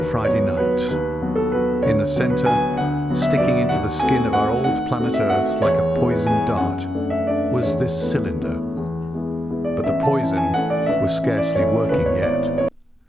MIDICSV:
0, 0, Header, 1, 2, 480
1, 0, Start_track
1, 0, Key_signature, 3, "major"
1, 0, Tempo, 312826
1, 1390, Time_signature, 3, 2, 24, 8
1, 6178, Tempo, 324149
1, 10018, Tempo, 345423
1, 10978, Tempo, 363196
1, 14818, Tempo, 339367
1, 18309, End_track
2, 0, Start_track
2, 0, Title_t, "Upright piano"
2, 0, Program_c, 0, 0
2, 0, Note_on_c, 0, 39, 52
2, 0, Note_on_c, 0, 71, 74
2, 200, Control_c, 0, 64, 127
2, 377, Note_on_c, 0, 73, 89
2, 398, Note_off_c, 0, 71, 0
2, 400, Note_off_c, 0, 39, 0
2, 410, Note_on_c, 0, 54, 41
2, 423, Note_on_c, 0, 59, 42
2, 423, Note_on_c, 0, 66, 48
2, 859, Note_off_c, 0, 54, 0
2, 866, Note_off_c, 0, 59, 0
2, 866, Note_off_c, 0, 66, 0
2, 878, Note_on_c, 0, 71, 81
2, 892, Note_off_c, 0, 73, 0
2, 912, Note_on_c, 0, 59, 44
2, 914, Note_on_c, 0, 54, 41
2, 920, Note_on_c, 0, 66, 48
2, 1333, Note_off_c, 0, 71, 0
2, 1341, Note_off_c, 0, 59, 0
2, 1342, Note_off_c, 0, 54, 0
2, 1345, Note_off_c, 0, 66, 0
2, 1356, Note_on_c, 0, 71, 83
2, 1388, Note_on_c, 0, 39, 59
2, 1414, Control_c, 0, 64, 0
2, 1632, Control_c, 0, 64, 127
2, 1850, Note_off_c, 0, 39, 0
2, 1871, Note_on_c, 0, 54, 47
2, 1872, Note_on_c, 0, 59, 46
2, 1876, Note_on_c, 0, 66, 49
2, 2079, Note_on_c, 0, 69, 81
2, 2099, Note_off_c, 0, 71, 0
2, 2322, Note_off_c, 0, 54, 0
2, 2322, Note_off_c, 0, 59, 0
2, 2325, Note_off_c, 0, 66, 0
2, 2331, Note_on_c, 0, 71, 84
2, 2351, Note_off_c, 0, 69, 0
2, 2369, Note_on_c, 0, 54, 43
2, 2378, Note_on_c, 0, 59, 43
2, 2379, Note_on_c, 0, 66, 52
2, 2801, Note_on_c, 0, 73, 86
2, 2802, Note_off_c, 0, 54, 0
2, 2807, Note_off_c, 0, 59, 0
2, 2807, Note_off_c, 0, 66, 0
2, 2831, Note_off_c, 0, 71, 0
2, 2835, Note_on_c, 0, 38, 56
2, 2874, Control_c, 0, 64, 0
2, 3079, Control_c, 0, 64, 127
2, 3301, Note_off_c, 0, 38, 0
2, 3316, Note_on_c, 0, 59, 47
2, 3317, Note_on_c, 0, 54, 45
2, 3318, Note_on_c, 0, 66, 55
2, 3531, Note_on_c, 0, 71, 76
2, 3539, Note_off_c, 0, 73, 0
2, 3754, Note_off_c, 0, 59, 0
2, 3755, Note_off_c, 0, 54, 0
2, 3755, Note_off_c, 0, 66, 0
2, 3775, Note_on_c, 0, 80, 111
2, 3790, Note_off_c, 0, 71, 0
2, 3812, Note_on_c, 0, 59, 51
2, 3812, Note_on_c, 0, 66, 53
2, 3814, Note_on_c, 0, 54, 46
2, 4230, Note_off_c, 0, 59, 0
2, 4230, Note_off_c, 0, 66, 0
2, 4231, Note_off_c, 0, 54, 0
2, 4256, Note_on_c, 0, 78, 81
2, 4258, Note_off_c, 0, 80, 0
2, 4295, Control_c, 0, 64, 0
2, 4298, Note_on_c, 0, 38, 62
2, 4523, Control_c, 0, 64, 127
2, 4738, Note_off_c, 0, 38, 0
2, 4759, Note_on_c, 0, 54, 48
2, 4762, Note_on_c, 0, 59, 50
2, 4768, Note_on_c, 0, 66, 54
2, 4938, Note_on_c, 0, 76, 93
2, 4971, Note_off_c, 0, 78, 0
2, 5177, Note_on_c, 0, 74, 91
2, 5184, Note_off_c, 0, 54, 0
2, 5185, Note_off_c, 0, 59, 0
2, 5189, Note_off_c, 0, 66, 0
2, 5201, Note_off_c, 0, 76, 0
2, 5210, Note_on_c, 0, 54, 48
2, 5219, Note_on_c, 0, 59, 49
2, 5224, Note_on_c, 0, 66, 52
2, 5645, Note_off_c, 0, 54, 0
2, 5650, Note_off_c, 0, 59, 0
2, 5653, Note_off_c, 0, 66, 0
2, 5661, Note_on_c, 0, 78, 91
2, 5677, Note_off_c, 0, 74, 0
2, 5696, Note_on_c, 0, 39, 59
2, 5725, Control_c, 0, 64, 0
2, 5920, Control_c, 0, 64, 127
2, 6129, Note_on_c, 0, 80, 100
2, 6160, Note_off_c, 0, 78, 0
2, 6164, Note_off_c, 0, 39, 0
2, 6167, Note_on_c, 0, 60, 52
2, 6176, Note_on_c, 0, 57, 45
2, 6180, Note_on_c, 0, 66, 53
2, 6615, Note_off_c, 0, 60, 0
2, 6620, Note_off_c, 0, 57, 0
2, 6622, Note_off_c, 0, 66, 0
2, 6625, Note_on_c, 0, 78, 100
2, 6647, Note_off_c, 0, 80, 0
2, 6659, Note_on_c, 0, 60, 46
2, 6661, Note_on_c, 0, 57, 49
2, 6663, Note_on_c, 0, 66, 49
2, 7065, Note_off_c, 0, 78, 0
2, 7088, Note_on_c, 0, 78, 92
2, 7097, Note_off_c, 0, 60, 0
2, 7098, Note_off_c, 0, 57, 0
2, 7099, Note_off_c, 0, 66, 0
2, 7124, Note_on_c, 0, 51, 60
2, 7176, Control_c, 0, 64, 0
2, 7407, Control_c, 0, 64, 127
2, 7592, Note_off_c, 0, 51, 0
2, 7613, Note_on_c, 0, 60, 47
2, 7617, Note_on_c, 0, 66, 49
2, 7620, Note_on_c, 0, 57, 47
2, 7824, Note_on_c, 0, 76, 86
2, 7829, Note_off_c, 0, 78, 0
2, 8054, Note_off_c, 0, 60, 0
2, 8056, Note_off_c, 0, 66, 0
2, 8057, Note_off_c, 0, 57, 0
2, 8057, Note_on_c, 0, 78, 94
2, 8087, Note_off_c, 0, 76, 0
2, 8093, Note_on_c, 0, 60, 46
2, 8095, Note_on_c, 0, 57, 50
2, 8099, Note_on_c, 0, 66, 50
2, 8529, Note_off_c, 0, 60, 0
2, 8530, Note_off_c, 0, 57, 0
2, 8532, Note_off_c, 0, 66, 0
2, 8536, Note_on_c, 0, 73, 99
2, 8560, Note_off_c, 0, 78, 0
2, 8576, Note_on_c, 0, 40, 58
2, 8613, Control_c, 0, 64, 0
2, 8858, Control_c, 0, 64, 127
2, 9034, Note_off_c, 0, 40, 0
2, 9046, Note_on_c, 0, 56, 45
2, 9046, Note_on_c, 0, 59, 46
2, 9051, Note_on_c, 0, 64, 48
2, 9246, Note_on_c, 0, 71, 66
2, 9270, Note_off_c, 0, 73, 0
2, 9488, Note_off_c, 0, 56, 0
2, 9488, Note_off_c, 0, 59, 0
2, 9492, Note_off_c, 0, 64, 0
2, 9494, Note_on_c, 0, 80, 90
2, 9517, Note_off_c, 0, 71, 0
2, 9527, Note_on_c, 0, 56, 39
2, 9530, Note_on_c, 0, 59, 41
2, 9534, Note_on_c, 0, 64, 46
2, 9950, Note_on_c, 0, 78, 75
2, 9963, Note_off_c, 0, 56, 0
2, 9964, Note_off_c, 0, 59, 0
2, 9966, Note_off_c, 0, 64, 0
2, 9984, Note_on_c, 0, 42, 48
2, 9995, Note_off_c, 0, 80, 0
2, 10039, Control_c, 0, 64, 0
2, 10225, Control_c, 0, 64, 127
2, 10452, Note_off_c, 0, 42, 0
2, 10472, Note_on_c, 0, 62, 42
2, 10476, Note_on_c, 0, 57, 41
2, 10689, Note_on_c, 0, 76, 77
2, 10696, Note_off_c, 0, 78, 0
2, 10923, Note_on_c, 0, 74, 72
2, 10924, Note_off_c, 0, 62, 0
2, 10926, Note_off_c, 0, 57, 0
2, 10951, Note_on_c, 0, 57, 38
2, 10951, Note_on_c, 0, 62, 41
2, 10960, Note_off_c, 0, 76, 0
2, 11394, Note_off_c, 0, 57, 0
2, 11394, Note_off_c, 0, 62, 0
2, 11396, Note_on_c, 0, 73, 69
2, 11428, Note_on_c, 0, 40, 44
2, 11430, Note_off_c, 0, 74, 0
2, 11482, Control_c, 0, 64, 0
2, 11670, Control_c, 0, 64, 127
2, 11892, Note_on_c, 0, 71, 54
2, 11903, Note_off_c, 0, 73, 0
2, 11905, Note_off_c, 0, 40, 0
2, 11916, Note_on_c, 0, 57, 36
2, 11929, Note_on_c, 0, 59, 35
2, 11934, Note_on_c, 0, 64, 37
2, 12377, Note_off_c, 0, 57, 0
2, 12384, Note_off_c, 0, 59, 0
2, 12386, Note_off_c, 0, 64, 0
2, 12430, Note_on_c, 0, 57, 36
2, 12430, Note_on_c, 0, 59, 33
2, 12436, Note_on_c, 0, 64, 39
2, 12869, Note_off_c, 0, 57, 0
2, 12869, Note_off_c, 0, 59, 0
2, 12872, Note_off_c, 0, 64, 0
2, 12901, Note_on_c, 0, 40, 40
2, 12947, Control_c, 0, 64, 0
2, 13187, Control_c, 0, 64, 127
2, 13369, Note_off_c, 0, 40, 0
2, 13386, Note_on_c, 0, 56, 35
2, 13398, Note_on_c, 0, 59, 35
2, 13403, Note_on_c, 0, 64, 36
2, 13817, Note_off_c, 0, 56, 0
2, 13824, Note_off_c, 0, 59, 0
2, 13827, Note_off_c, 0, 64, 0
2, 13874, Note_on_c, 0, 56, 35
2, 13877, Note_on_c, 0, 59, 33
2, 13877, Note_on_c, 0, 64, 37
2, 14063, Note_on_c, 0, 74, 67
2, 14089, Note_off_c, 0, 71, 0
2, 14303, Note_off_c, 0, 56, 0
2, 14304, Note_off_c, 0, 59, 0
2, 14305, Note_off_c, 0, 64, 0
2, 14317, Note_on_c, 0, 76, 76
2, 14324, Note_off_c, 0, 74, 0
2, 14354, Note_on_c, 0, 33, 53
2, 14376, Control_c, 0, 64, 0
2, 14568, Note_off_c, 0, 76, 0
2, 14569, Note_on_c, 0, 81, 76
2, 14588, Control_c, 0, 64, 127
2, 14808, Note_off_c, 0, 33, 0
2, 14826, Note_on_c, 0, 64, 45
2, 14827, Note_on_c, 0, 61, 44
2, 15038, Note_on_c, 0, 80, 79
2, 15057, Note_off_c, 0, 81, 0
2, 15262, Note_off_c, 0, 61, 0
2, 15262, Note_off_c, 0, 64, 0
2, 15272, Note_on_c, 0, 78, 92
2, 15293, Note_off_c, 0, 80, 0
2, 15300, Note_on_c, 0, 57, 44
2, 15300, Note_on_c, 0, 61, 41
2, 15310, Note_on_c, 0, 64, 43
2, 15504, Note_on_c, 0, 74, 81
2, 15528, Note_off_c, 0, 78, 0
2, 15729, Note_off_c, 0, 57, 0
2, 15729, Note_off_c, 0, 61, 0
2, 15733, Note_on_c, 0, 76, 81
2, 15734, Note_off_c, 0, 64, 0
2, 15759, Note_off_c, 0, 74, 0
2, 15776, Note_on_c, 0, 33, 54
2, 15804, Control_c, 0, 64, 0
2, 16026, Control_c, 0, 64, 127
2, 16238, Note_off_c, 0, 33, 0
2, 16255, Note_on_c, 0, 61, 44
2, 16257, Note_on_c, 0, 64, 47
2, 16458, Note_on_c, 0, 74, 81
2, 16474, Note_off_c, 0, 76, 0
2, 16694, Note_off_c, 0, 61, 0
2, 16695, Note_off_c, 0, 64, 0
2, 16710, Note_on_c, 0, 73, 81
2, 16722, Note_off_c, 0, 74, 0
2, 16754, Note_on_c, 0, 61, 43
2, 16756, Note_on_c, 0, 57, 40
2, 16765, Note_on_c, 0, 64, 49
2, 17178, Note_off_c, 0, 61, 0
2, 17179, Note_off_c, 0, 57, 0
2, 17185, Note_off_c, 0, 64, 0
2, 17187, Note_on_c, 0, 71, 87
2, 17203, Note_off_c, 0, 73, 0
2, 17230, Note_on_c, 0, 32, 58
2, 17245, Control_c, 0, 64, 0
2, 17424, Note_on_c, 0, 73, 71
2, 17439, Note_off_c, 0, 71, 0
2, 17501, Control_c, 0, 64, 127
2, 17654, Note_on_c, 0, 74, 84
2, 17680, Note_off_c, 0, 73, 0
2, 17686, Note_off_c, 0, 32, 0
2, 17700, Note_on_c, 0, 59, 43
2, 17704, Note_on_c, 0, 64, 47
2, 18135, Note_off_c, 0, 59, 0
2, 18137, Note_off_c, 0, 64, 0
2, 18160, Note_off_c, 0, 74, 0
2, 18161, Note_on_c, 0, 73, 83
2, 18185, Note_on_c, 0, 59, 43
2, 18197, Note_on_c, 0, 64, 44
2, 18309, Note_off_c, 0, 59, 0
2, 18309, Note_off_c, 0, 64, 0
2, 18309, Note_off_c, 0, 73, 0
2, 18309, End_track
0, 0, End_of_file